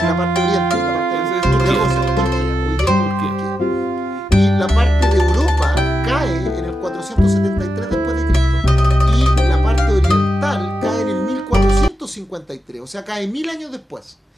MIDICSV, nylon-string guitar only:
0, 0, Header, 1, 2, 480
1, 0, Start_track
1, 0, Key_signature, 0, "major"
1, 0, Tempo, 715990
1, 13, Time_signature, 4, 2, 24, 8
1, 4333, Tempo, 723764
1, 5782, Key_signature, -3, "minor"
1, 7925, End_track
2, 0, Start_track
2, 0, Title_t, "Nylon-string guitar"
2, 0, Program_c, 0, 24
2, 11, Note_on_c, 0, 53, 58
2, 479, Note_off_c, 0, 53, 0
2, 489, Note_on_c, 0, 60, 49
2, 492, Note_on_c, 0, 65, 49
2, 495, Note_on_c, 0, 69, 48
2, 876, Note_off_c, 0, 60, 0
2, 877, Note_off_c, 0, 65, 0
2, 879, Note_off_c, 0, 69, 0
2, 968, Note_on_c, 0, 48, 63
2, 1437, Note_off_c, 0, 48, 0
2, 1453, Note_on_c, 0, 60, 56
2, 1453, Note_on_c, 0, 65, 51
2, 1457, Note_on_c, 0, 69, 56
2, 1837, Note_off_c, 0, 65, 0
2, 1838, Note_off_c, 0, 60, 0
2, 1840, Note_off_c, 0, 69, 0
2, 1933, Note_on_c, 0, 55, 75
2, 2400, Note_off_c, 0, 55, 0
2, 2409, Note_on_c, 0, 60, 54
2, 2413, Note_on_c, 0, 65, 52
2, 2416, Note_on_c, 0, 67, 53
2, 2794, Note_off_c, 0, 60, 0
2, 2796, Note_off_c, 0, 65, 0
2, 2798, Note_off_c, 0, 67, 0
2, 2887, Note_on_c, 0, 55, 63
2, 3353, Note_off_c, 0, 55, 0
2, 3366, Note_on_c, 0, 65, 44
2, 3367, Note_on_c, 0, 67, 54
2, 3372, Note_on_c, 0, 71, 53
2, 3752, Note_off_c, 0, 65, 0
2, 3753, Note_off_c, 0, 67, 0
2, 3756, Note_off_c, 0, 71, 0
2, 3852, Note_on_c, 0, 48, 69
2, 4317, Note_off_c, 0, 48, 0
2, 4325, Note_on_c, 0, 64, 48
2, 4331, Note_on_c, 0, 69, 49
2, 4334, Note_on_c, 0, 76, 50
2, 4711, Note_off_c, 0, 64, 0
2, 4713, Note_off_c, 0, 69, 0
2, 4716, Note_off_c, 0, 76, 0
2, 4806, Note_on_c, 0, 55, 59
2, 5280, Note_off_c, 0, 55, 0
2, 5292, Note_on_c, 0, 64, 52
2, 5297, Note_on_c, 0, 69, 43
2, 5297, Note_on_c, 0, 72, 52
2, 5682, Note_off_c, 0, 64, 0
2, 5684, Note_off_c, 0, 72, 0
2, 5685, Note_off_c, 0, 69, 0
2, 5777, Note_on_c, 0, 48, 69
2, 6245, Note_off_c, 0, 48, 0
2, 6253, Note_on_c, 0, 62, 52
2, 6258, Note_on_c, 0, 63, 43
2, 6262, Note_on_c, 0, 72, 63
2, 6640, Note_off_c, 0, 62, 0
2, 6643, Note_off_c, 0, 63, 0
2, 6644, Note_off_c, 0, 72, 0
2, 6736, Note_on_c, 0, 55, 55
2, 7202, Note_off_c, 0, 55, 0
2, 7221, Note_on_c, 0, 60, 47
2, 7227, Note_on_c, 0, 63, 46
2, 7227, Note_on_c, 0, 72, 61
2, 7600, Note_off_c, 0, 60, 0
2, 7603, Note_off_c, 0, 72, 0
2, 7604, Note_off_c, 0, 63, 0
2, 7694, Note_on_c, 0, 55, 63
2, 7925, Note_off_c, 0, 55, 0
2, 7925, End_track
0, 0, End_of_file